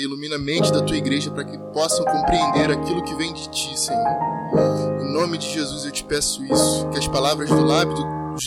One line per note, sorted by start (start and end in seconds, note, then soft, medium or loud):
0.56 2.52 G#1 soft
0.56 2.52 G#2 soft
0.56 2.51 C4 soft
0.56 2.52 G4 soft
0.56 2.53 G#4 soft
0.62 1.89 D#5 soft
1.90 2.06 C5 soft
1.90 2.06 D#5 soft
2.07 2.23 D#5 soft
2.07 2.22 G5 soft
2.23 2.39 F5 soft
2.23 2.39 G#5 soft
2.41 2.72 G#5 soft
2.41 2.72 C6 soft
2.54 4.50 D#2 soft
2.54 4.50 D#3 soft
2.54 4.48 C#4 soft
2.54 4.49 G#4 soft
2.54 4.50 A#4 soft
2.59 4.51 D#5 medium
3.88 4.03 F5 soft
4.05 4.20 G#5 soft
4.21 4.51 A#5 soft
4.51 6.47 G#1 soft
4.51 6.47 G#2 soft
4.51 4.59 A#3 soft
4.51 6.47 G4 soft
4.51 6.48 G#4 soft
4.57 6.48 C4 soft
4.57 6.49 D#5 medium
6.50 7.46 D#2 soft
6.50 7.46 D#3 soft
6.50 7.49 C4 soft
6.50 7.48 D#4 soft
6.50 7.50 G#4 soft
6.50 6.58 C#5 soft
6.59 7.54 D#5 medium
7.49 8.39 D#2 medium
7.49 8.39 D#3 medium
7.49 8.39 A#3 medium
7.49 8.39 D#4 medium
7.49 8.39 G4 soft
7.49 8.39 C#5 medium